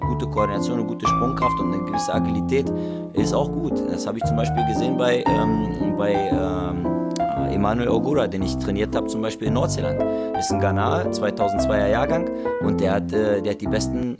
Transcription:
0.02 D2 B5
0.37 C6
0.54 F3 C4 D4
1.05 A1 D6
1.42 C6
1.59 F3 C4 D4
1.94 G#5
2.13 F2
2.65 F3 G#3 D#4
3.17 A#1 D3
3.70 G#3 A#3 C4 D4
4.21 D#2 F5
4.47 F#5
4.57 G5
4.75 F3 G3 D4 D#4
5.26 A#1 D3 A#5
5.80 F3 G3 D4 D#4
6.14 G5
6.31 D2 D3
6.84 F3 C4 D4 E4
7.20 F5
7.36 C#2
7.88 F3 B3 C#4 D#4
8.41 C2
8.92 A3 C4 E4
9.46 G1
9.83 C5
9.96 A3 C4 E4 D#5
10.00 E5
10.34 G5
10.50 G2 G3 F5
10.88 A4
11.03 G3 A#3 F4 D5
11.41 F5
11.56 C2 E5
11.93 D5
12.08 A#3 C4 E4 C5
12.45 B4
12.61 F2 A4
13.12 A3 D4 F4
13.65 C2

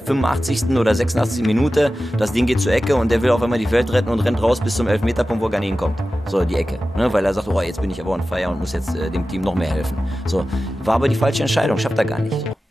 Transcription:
0.07 A2
0.21 E2
0.35 E2
0.48 A2
0.62 E2
0.76 A2
0.90 E2
1.03 E2
1.17 A2
1.31 E2
1.45 A2
1.59 E2
1.72 E2
1.86 A2
2.00 E2
2.14 A2
2.27 D2
2.41 D2
2.55 G2
2.69 D2
2.83 G2
2.96 D2
3.10 D2
3.24 G2
3.38 D2
3.51 G2
3.65 D2
3.79 D2
3.93 G2
4.06 D2
4.20 G2
4.34 D2
4.48 D2
4.61 G2
4.75 D2
4.89 G2
5.03 D2
5.16 D2
5.30 G2
5.44 D2
5.58 G2
5.71 D2
5.85 D2
5.99 G2
6.13 D2
6.26 G2
6.40 D2
6.54 D2
6.68 C2
6.81 E2
6.95 C2
7.09 C2
7.23 C2
7.37 C2
7.50 E2
7.64 C2
7.78 C2
7.92 C2
8.05 C2
8.19 E2
8.33 C2
8.47 C2
8.60 C2
8.74 C2
8.88 E2
9.02 C2
9.15 C2
9.29 C2
9.43 C2
9.57 E2
9.70 C2
9.84 C2
9.98 C2
10.11 C2
10.25 E2
10.39 C2
10.53 C2
10.67 C2
10.80 C2
10.94 E2
11.08 A2
11.21 A2
11.35 A2
11.49 A2
11.63 D3
11.77 A2
11.91 A2
12.05 A2
12.18 A2
12.32 D3
12.46 A2

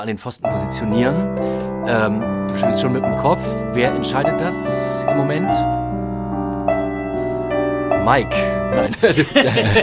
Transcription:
0.45 C2 E5
0.91 G3 B4
1.37 E4 G4 C5
1.83 E4 G4
2.21 G2 D5
2.63 E4 G4 E5
3.04 C2 E5
3.43 A3 D5
3.83 D4 F#4 F#5
4.25 D4 F#4 E5
4.65 C3 D5
5.08 D4 F#4 E5
5.44 G5
5.48 B1 F5
5.90 G3
6.32 D4 G4
6.68 D4 E5
6.72 G4
7.13 B2
7.51 D4 G4 D5
7.91 B1 E5
8.31 G3 D5
8.72 D4 C5
8.76 G4

